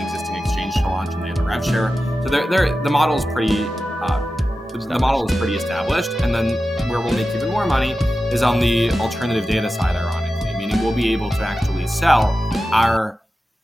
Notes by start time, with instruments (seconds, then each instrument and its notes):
Already playing: upright bass E2, tonewheel organ G#3 E4 D5, lead electric guitar G#5
0.15 closed hi-hat
0.45 kick, snare, closed hi-hat
0.75 upright bass E2, tonewheel organ G#3 E4 D5, clean electric guitar G5, kick, closed hi-hat
1.06 clean electric guitar E5, closed hi-hat
1.36 clean electric guitar D5, kick, closed hi-hat
1.66 upright bass B1, clean electric guitar E5, snare, closed hi-hat
1.97 clean electric guitar D5, closed hi-hat
2.27 upright bass E3, clean electric guitar B4, closed hi-hat
2.58 upright bass B1, clean electric guitar D5, kick, closed hi-hat
2.88 clean electric guitar B4, closed hi-hat
3.18 upright bass E2, clean electric guitar G4, closed hi-hat
3.48 upright bass E2, clean electric guitar B4, snare, closed hi-hat
3.78 clean electric guitar B4, closed hi-hat
4.08 kick, snare, closed hi-hat
4.39 upright bass A1, tonewheel organ A3 G4 C#5, kick, closed hi-hat
4.69 closed hi-hat
4.99 kick, closed hi-hat
5.29 upright bass E2, lead electric guitar B4, snare, closed hi-hat
5.58 lead electric guitar C#5, closed hi-hat
5.89 upright bass A2, lead electric guitar B4, closed hi-hat
6.19 upright bass E2, lead electric guitar C#5, kick, closed hi-hat
6.49 closed hi-hat
6.78 upright bass A1, lead electric guitar E5, closed hi-hat
7.08 upright bass A1, lead electric guitar C#5, snare, closed hi-hat
7.40 closed hi-hat
7.70 kick, closed hi-hat
7.99 upright bass A1, tonewheel organ A3 G4 C#5, lead electric guitar C#5, kick, closed hi-hat
8.31 closed hi-hat
8.61 kick, closed hi-hat
8.89 upright bass E2, lead electric guitar E5, closed hi-hat
8.93 snare
9.22 closed hi-hat
9.50 upright bass A2, closed hi-hat
9.79 upright bass E2, lead electric guitar E5, kick, closed hi-hat
10.12 closed hi-hat
10.41 upright bass A1, closed hi-hat
10.71 upright bass A1, lead electric guitar G5, snare, closed hi-hat
11.01 closed hi-hat
11.31 lead electric guitar E5, kick, closed hi-hat
11.58 tonewheel organ A3 G4 C#5, lead electric guitar F#5 G5
11.62 upright bass A1, kick, closed hi-hat
11.93 closed hi-hat
12.21 lead electric guitar B5, kick, closed hi-hat
12.52 upright bass E2, lead electric guitar A5, snare, closed hi-hat
12.83 closed hi-hat